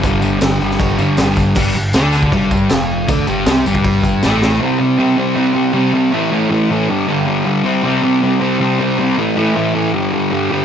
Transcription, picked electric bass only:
\new Staff \with { instrumentName = "Picked electric bass" } { \clef bass \time 4/4 \key g \mixolydian \tempo 4 = 158 g,,4 g,,8 g,,8 g,,8 g,,8 g,,8 g,,8 | g,,8 g,,8 d,4 g,,4 f,,4 | d,8 g,,8 c,8 g,,4. a,,4 | r1 |
r1 | r1 | r1 | }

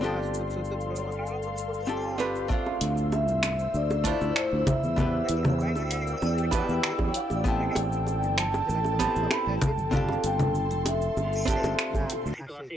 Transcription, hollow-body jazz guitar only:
\new Staff \with { instrumentName = "Hollow-body jazz guitar" } { \time 4/4 \key d \dorian \tempo 4 = 97 <c' d' f' g' a'>2~ <c' d' f' g' a'>8 r8 <c' d' f' g' a'>8 <c' d' f' g' b'>8 | <a c' d' f' c''>2~ <a c' d' f' c''>8 <a d' e' f' c''>4. | <b d' e' g' b'>2~ <b d' e' g' b'>8 <b d' e' g' b'>4. | <b c' e' g' a'>2~ <b c' e' g' a'>8 <b c' e' g' a'>4 r8 |
<c' d' f' g' a'>2~ <c' d' f' g' a'>8 <c' d' f' g' a'>4. | }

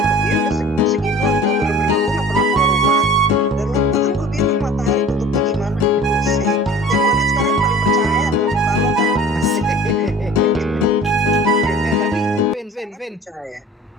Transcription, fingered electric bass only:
\new Staff \with { instrumentName = "Fingered electric bass" } { \clef bass \time 11/8 \key gis \minor \tempo 4 = 132 gis,,4 dis,4 gis,,4. dis,4 gis,,4 | cis,4 gis,,4 cis,4. gis,,4 cis,4 | cis,4 gis,,4 cis,4. gis,,4 cis,4 | gis,,4 dis,4 gis,,4. dis,4 gis,,4 |
gis,,4 dis,4 gis,,4. dis,4 gis,4 | }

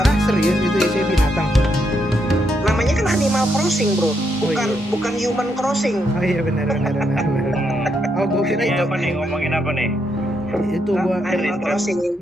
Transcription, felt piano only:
\new Staff \with { instrumentName = "Felt piano" } { \time 4/4 \key aes \major \tempo 4 = 80 aes4 <ees' aes' c''>4 <ees' aes' c''>4 <ees' aes' c''>4 | aes,8 ees8 aes8 c'8 aes8 ees'8 c'8 aes8 | des,8 aes,8 des8 <f aes''>8 <des g''>8 <aes f''>8 <f ees''>8 <des des''>8 | f,8 c8 aes8 c'8 aes8 f'8 c'8 aes8 | }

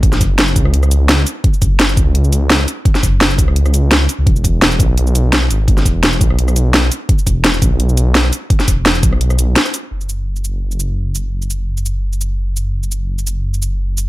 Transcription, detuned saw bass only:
\new Staff \with { instrumentName = "Detuned saw bass" } { \clef bass \time 4/4 \key e \mixolydian \tempo 4 = 170 a,,8 fis,,4 cis,2 r8 | r8 fis,,4 cis,2 r8 | r8 fis,,4 cis,2 r16 cis,16 | e,,4. b,,2 gis,,8~ |
gis,,8 e,,4 b,,2 r8 | r8 e,,4 b,,2 r8 | r8 e,,4 b,,4~ b,,16 b,,16 r4 | fis,,1~ |
fis,,1~ | fis,,1 | }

